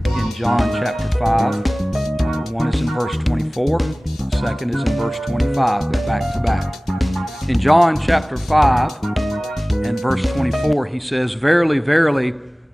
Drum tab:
CC |x---------------|----------------|----------------|----------------|
HH |-xxx-xxxxxxx-xox|xxxx-xxxxxxx-xox|xxxx-xxxxxxx-xox|xxxx-xoxxxxx-xox|
SD |----o--o----o---|----o-------o---|----o-------o---|----o--o----o---|
BD |o---o---o---o---|o---o---o---o---|o---o---o---o---|o---o---o---o---|

CC |----------------|
HH |xxxx-xxxxxxx-xox|
SD |----o--o----o---|
BD |o---o---o---o---|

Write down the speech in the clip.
in John chapter 5. Uh, one is in verse 24, second is in verse 25. They're back to back. In John chapter 5 and verse 24, he says, Verily, verily,